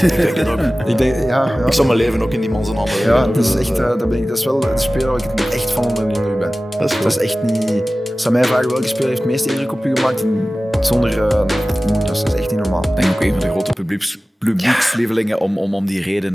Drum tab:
HH |------------------------------------------------|------------------------------------------------|------------------------------------------------|x-----x-----x-----x-----x-----x-x-x-x-x-x-x-----|
CP |------------------------------------------------|------------------------------------------------|------------------------------------------------|------------------------x-----------------------|
SD |------------------------------------------------|------------------------------------------------|------------------------------------------------|------------------------o-----------------------|
BD |------------------------------------------------|------------------------------------------------|------------------------------------------------|------------------------------------------------|

HH |x-----------x-----x-----x-----x-----x-----x-x-x-|x-----x-----x-----x-----x-----x-x-x-x-x-x-x-----|------------------------------------------------|x-----x-----x-----x-----x-----x-x-x-x-x-x-x-----|
CP |------------------------x-----------------------|------------------------x-----------------------|------------------------x-----------------------|------------------------x-----------------------|
SD |------------------------o-----------------------|------------------------o-----------------------|---------o--------------o-----------------------|------------------------o-----------------------|
BD |------------------------------------------------|------------------------------------------------|------------------------------------------------|o-----------------o-----------o-----------------|

HH |x-----------x-----x-----x-----x-----x-----x-x---|
CP |------------------------x-----------------------|
SD |------------------------o-----------------------|
BD |o-----------------o-----------o--------------o--|